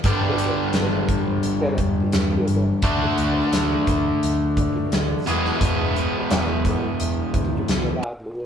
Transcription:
0.04 0.48 G1 medium
0.04 2.81 G2 medium
0.04 2.81 D3 medium
0.04 2.82 G3 medium
0.04 2.82 B3 medium
0.04 2.82 D4 medium
0.04 2.82 G4 loud
0.04 kick loud
0.04 closed hi-hat medium
0.38 closed hi-hat medium
0.73 1.18 G1 medium
0.73 snare loud
0.73 closed hi-hat medium
1.09 kick medium
1.09 closed hi-hat medium
1.43 1.66 G1 medium
1.43 closed hi-hat medium
1.78 2.00 E1 medium
1.78 kick medium
1.78 closed hi-hat soft
2.12 2.35 E2 medium
2.12 snare loud
2.12 closed hi-hat medium
2.48 2.70 G1 medium
2.48 closed hi-hat medium
2.82 3.04 D2 medium
2.82 5.24 D3 medium
2.82 5.24 A3 medium
2.82 5.25 D4 medium
2.82 5.28 F#4 medium
2.82 kick loud
2.82 closed hi-hat medium
3.18 3.40 D2 medium
3.18 closed hi-hat soft
3.52 3.74 D2 medium
3.52 snare loud
3.52 closed hi-hat medium
3.87 4.09 D2 medium
3.87 kick medium
3.87 closed hi-hat medium
4.23 4.66 D2 medium
4.23 closed hi-hat medium
4.57 kick medium
4.57 closed hi-hat medium
4.92 5.13 D2 medium
4.92 snare loud
4.92 closed hi-hat medium
5.27 5.49 E1 medium
5.27 8.01 E2 medium
5.27 8.02 B2 medium
5.27 8.02 E3 medium
5.27 8.02 G#3 medium
5.27 8.02 B3 medium
5.27 8.03 G#4 medium
5.27 closed hi-hat medium
5.45 snare soft
5.61 6.04 E1 medium
5.61 kick loud
5.61 closed hi-hat medium
5.96 closed hi-hat soft
6.30 6.74 E1 medium
6.30 snare loud
6.30 closed hi-hat medium
6.65 kick medium
6.65 closed hi-hat medium
7.00 7.21 E1 medium
7.00 closed hi-hat medium
7.34 7.56 D2 medium
7.34 kick medium
7.34 closed hi-hat medium
7.68 7.91 C#2 medium
7.68 snare loud
7.68 closed hi-hat medium

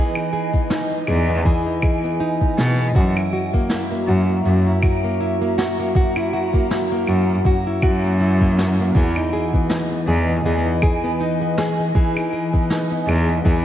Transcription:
0.00 1.45 E3 medium
0.00 2.91 E3 medium
0.00 0.53 B3 medium
0.00 0.15 D#4 medium
0.00 0.32 G#4 medium
0.00 2.91 D#5 medium
0.00 2.91 G#5 medium
0.15 0.69 D#4 medium
0.15 cabasa soft
0.15 claves medium
0.33 1.07 G#4 medium
0.54 0.90 B3 medium
0.54 kick medium
0.54 cabasa medium
0.70 1.65 D#4 medium
0.70 snare medium
0.70 cabasa medium
0.91 1.28 B3 medium
0.91 cabasa soft
1.07 1.37 E2 medium
1.07 1.45 G#4 medium
1.07 claves medium
1.29 2.03 B3 medium
1.29 cabasa medium
1.45 3.36 E3 medium
1.45 1.82 G#4 medium
1.45 kick medium
1.45 cabasa medium
1.66 2.19 D#4 medium
1.66 cabasa soft
1.82 2.57 G#4 medium
1.82 kick medium
1.82 claves medium
2.04 2.40 B3 medium
2.04 cabasa medium
2.20 3.04 D#4 medium
2.20 cabasa medium
2.41 2.78 B3 medium
2.41 kick medium
2.41 cabasa medium
2.58 2.87 B2 medium
2.58 2.95 G#4 medium
2.58 snare medium
2.79 3.04 B3 medium
2.79 cabasa medium
2.95 3.11 F#2 medium
2.95 4.44 F#2 medium
2.95 8.91 F#4 medium
2.95 3.32 F#4 medium
2.95 5.92 E5 medium
2.95 8.91 A#5 medium
2.95 kick loud
2.95 cabasa medium
3.16 3.70 E4 medium
3.16 cabasa medium
3.16 claves medium
3.33 4.07 F#4 medium
3.54 3.90 A#3 medium
3.54 kick medium
3.54 cabasa medium
3.69 4.66 E4 medium
3.69 snare medium
3.69 cabasa medium
3.92 4.28 A#3 medium
3.92 cabasa soft
4.07 4.37 F#2 medium
4.07 4.45 F#4 medium
4.29 5.03 A#3 medium
4.29 cabasa medium
4.45 4.61 F#2 medium
4.45 5.95 F#2 medium
4.45 4.82 F#4 medium
4.45 cabasa medium
4.66 5.20 E4 medium
4.66 cabasa soft
4.83 5.57 F#4 medium
4.83 kick medium
4.83 claves medium
5.04 5.40 A#3 medium
5.04 cabasa medium
5.13 cabasa medium
5.20 6.16 E4 medium
5.20 cabasa medium
5.20 cabasa soft
5.32 cabasa soft
5.41 5.78 A#3 medium
5.41 cabasa soft
5.58 5.95 F#4 medium
5.58 snare medium
5.79 6.53 A#3 medium
5.79 cabasa medium
5.95 7.44 F#2 medium
5.95 6.32 F#4 medium
5.95 8.92 F#5 medium
5.95 kick loud
5.95 cabasa medium
6.16 6.70 E4 medium
6.16 cabasa soft
6.16 claves medium
6.33 7.07 F#4 medium
6.53 6.91 A#3 medium
6.53 kick medium
6.53 cabasa medium
6.70 7.66 E4 medium
6.70 snare medium
6.70 cabasa medium
6.91 7.28 A#3 medium
6.91 cabasa soft
7.07 7.37 F#2 medium
7.07 7.45 F#4 medium
7.07 claves medium
7.29 8.03 A#3 medium
7.29 cabasa medium
7.45 9.04 F#2 medium
7.45 7.82 F#4 medium
7.45 kick loud
7.45 cabasa medium
7.66 8.20 E4 medium
7.66 cabasa soft
7.82 8.88 F#2 medium
7.82 8.57 F#4 medium
7.82 kick loud
7.82 claves medium
8.04 8.40 A#3 medium
8.04 cabasa medium
8.21 9.16 E4 medium
8.21 cabasa medium
8.41 8.78 A#3 medium
8.41 kick medium
8.41 cabasa medium
8.58 8.95 F#4 medium
8.58 snare medium
8.79 9.04 A#3 medium
8.79 cabasa medium
8.95 9.11 E2 medium
8.95 13.64 E3 medium
8.95 10.45 E3 medium
8.95 9.32 G#4 medium
8.95 13.64 D#5 medium
8.95 13.64 G#5 medium
8.95 kick loud
8.95 cabasa medium
9.16 9.69 D#4 medium
9.16 cabasa soft
9.16 claves medium
9.33 10.07 G#4 medium
9.53 9.90 B3 medium
9.53 kick medium
9.53 cabasa medium
9.70 10.65 D#4 medium
9.70 snare medium
9.70 cabasa medium
9.91 10.28 B3 medium
9.91 cabasa soft
10.07 10.37 E2 medium
10.07 10.45 G#4 medium
10.19 cabasa medium
10.29 11.03 B3 medium
10.45 10.61 E2 medium
10.45 11.95 E3 medium
10.45 10.82 G#4 medium
10.45 cabasa medium
10.66 11.19 D#4 medium
10.66 cabasa soft
10.70 cabasa soft
10.78 cabasa soft
10.82 11.57 G#4 medium
10.82 kick medium
10.82 cabasa soft
10.82 claves medium
10.90 cabasa soft
10.96 cabasa soft
11.04 11.40 B3 medium
11.04 cabasa medium
11.20 12.15 D#4 medium
11.20 cabasa medium
11.41 11.78 B3 medium
11.41 cabasa soft
11.58 11.95 G#4 medium
11.58 snare medium
11.79 12.53 B3 medium
11.79 cabasa medium
11.95 13.45 E3 medium
11.95 12.32 G#4 medium
11.95 kick loud
11.95 cabasa medium
12.16 12.69 D#4 medium
12.16 cabasa soft
12.16 claves medium
12.33 13.07 G#4 medium
12.53 12.90 B3 medium
12.53 kick medium
12.53 cabasa medium
12.70 13.64 D#4 medium
12.70 snare medium
12.70 cabasa medium
12.91 13.27 B3 medium
12.91 cabasa medium
13.08 13.37 E2 medium
13.08 13.45 G#4 medium
13.08 claves medium
13.29 13.64 B3 medium
13.29 cabasa medium
13.45 13.61 E2 medium
13.45 13.64 E3 medium
13.45 13.64 G#4 medium
13.45 kick loud
13.45 cabasa medium

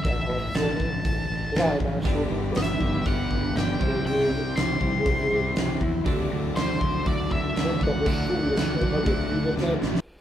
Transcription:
0.04 0.24 A1 medium
0.04 0.56 E5 medium
0.04 kick loud
0.04 open hi-hat medium
0.29 0.48 A1 medium
0.54 0.74 A1 medium
0.54 1.76 A5 loud
0.54 snare loud
0.54 open hi-hat medium
0.80 0.99 A1 medium
0.80 kick medium
1.05 1.25 A1 medium
1.05 kick loud
1.05 open hi-hat medium
1.30 1.49 A1 medium
1.55 1.74 A1 medium
1.55 snare loud
1.55 open hi-hat medium
1.80 2.00 A1 medium
1.80 kick medium
2.03 2.25 G1 medium
2.03 3.03 G2 medium
2.03 2.78 G2 medium
2.03 3.04 D3 medium
2.03 2.79 D3 medium
2.03 3.06 G3 medium
2.03 2.81 G3 medium
2.03 3.04 B3 loud
2.03 2.79 B3 medium
2.03 3.05 D4 loud
2.03 2.79 D4 medium
2.03 6.03 G4 medium
2.03 3.79 B4 medium
2.03 3.79 D5 medium
2.03 3.79 B5 medium
2.03 kick loud
2.03 open hi-hat medium
2.30 2.49 G1 medium
2.55 2.75 G1 medium
2.55 3.08 E5 medium
2.55 snare loud
2.55 open hi-hat medium
2.80 3.00 G1 medium
2.80 3.54 G2 medium
2.80 3.55 D3 medium
2.80 3.55 G3 medium
2.80 3.54 B3 medium
2.80 3.54 D4 medium
2.80 kick medium
3.05 3.25 G1 medium
3.05 3.79 G2 medium
3.05 3.78 D3 medium
3.05 3.79 G3 medium
3.05 3.80 B3 medium
3.05 3.80 D4 medium
3.05 3.57 F#5 medium
3.05 kick loud
3.05 open hi-hat medium
3.31 3.50 G1 medium
3.31 kick medium
3.55 3.74 G1 medium
3.55 3.79 G2 medium
3.55 3.79 D3 medium
3.55 3.80 G3 medium
3.55 3.80 B3 medium
3.55 3.81 D4 medium
3.55 4.05 G5 medium
3.55 snare loud
3.55 open hi-hat medium
3.78 4.00 C2 medium
3.78 4.78 C3 medium
3.78 4.54 C3 medium
3.78 4.79 G3 medium
3.78 4.55 G3 medium
3.78 4.79 C4 medium
3.78 4.55 C4 medium
3.78 4.78 E4 medium
3.78 6.05 C5 medium
3.78 8.03 E5 medium
3.78 6.04 C6 medium
3.78 kick loud
3.82 4.58 E4 medium
4.06 4.25 C2 medium
4.06 4.58 G5 medium
4.06 open hi-hat medium
4.31 4.50 C2 medium
4.55 4.76 C2 medium
4.55 5.29 C3 medium
4.55 5.30 G3 medium
4.55 5.30 C4 medium
4.55 5.30 E4 medium
4.55 5.77 C6 loud
4.55 snare loud
4.55 open hi-hat medium
4.79 5.00 C2 medium
4.79 5.80 C3 medium
4.79 5.80 G3 medium
4.79 5.79 C4 medium
4.79 6.07 E4 medium
4.79 kick medium
5.06 5.25 C2 medium
5.06 kick loud
5.06 open hi-hat medium
5.30 5.51 C2 medium
5.30 5.81 C3 medium
5.30 5.80 G3 medium
5.30 5.80 C4 medium
5.30 6.07 E4 medium
5.56 5.76 C2 medium
5.56 snare loud
5.56 open hi-hat medium
5.81 6.00 E2 medium
5.81 kick medium
6.04 6.25 D2 medium
6.04 7.04 D3 medium
6.04 6.82 D3 medium
6.04 7.06 F#3 medium
6.04 6.81 F#3 medium
6.04 7.06 A3 medium
6.04 6.81 A3 medium
6.04 6.80 D4 loud
6.04 7.07 E4 loud
6.04 10.01 F#4 medium
6.04 10.01 D5 medium
6.04 10.01 A5 medium
6.04 kick loud
6.04 open hi-hat medium
6.32 6.51 D2 medium
6.56 6.76 D2 medium
6.56 7.08 C5 medium
6.56 snare loud
6.56 open hi-hat medium
6.80 7.00 D2 medium
6.80 7.53 D3 medium
6.80 7.54 F#3 medium
6.80 7.55 A3 medium
6.80 7.56 D4 medium
6.80 kick medium
7.04 7.26 D2 medium
7.04 8.03 D3 medium
7.04 8.04 F#3 medium
7.04 8.05 A3 medium
7.04 8.06 E4 medium
7.04 7.32 D5 medium
7.04 kick loud
7.04 open hi-hat medium
7.31 7.51 D2 medium
7.31 7.83 E5 medium
7.31 kick medium
7.54 7.76 D2 medium
7.54 8.04 D3 medium
7.54 8.05 F#3 medium
7.54 8.05 A3 medium
7.54 8.07 D4 medium
7.54 snare loud
7.54 open hi-hat medium
7.81 8.01 D2 medium
7.81 9.53 F#5 loud
7.81 kick medium
8.04 8.26 D2 loud
8.04 9.04 D3 medium
8.04 8.79 D3 medium
8.04 9.05 F#3 medium
8.04 8.80 F#3 medium
8.04 8.80 A3 loud
8.04 9.05 A3 medium
8.04 8.80 D4 loud
8.04 9.06 E4 loud
8.04 10.01 F#5 medium
8.04 kick loud
8.04 open hi-hat medium
8.32 8.51 D2 medium
8.56 8.76 D2 medium
8.56 snare loud
8.56 open hi-hat medium
8.81 9.01 D2 medium
8.81 9.54 D3 medium
8.81 9.56 F#3 medium
8.81 9.55 A3 medium
8.81 9.55 D4 medium
8.81 kick medium
9.06 9.25 D2 medium
9.06 10.01 D3 medium
9.06 10.01 F#3 medium
9.06 10.01 A3 medium
9.06 10.01 E4 medium
9.06 kick loud
9.06 open hi-hat medium
9.32 9.51 D2 medium
9.55 9.76 D2 medium
9.55 10.01 D3 medium
9.55 10.01 F#3 medium
9.55 10.01 A3 medium
9.55 10.01 D4 loud
9.55 snare medium
9.82 10.01 A1 medium
9.82 snare medium
9.95 snare medium

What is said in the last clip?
kell harcolni, ráadásul mindezt úgy, hogy, hogy mondtam most súlyos vagy nagyobb bűnöket,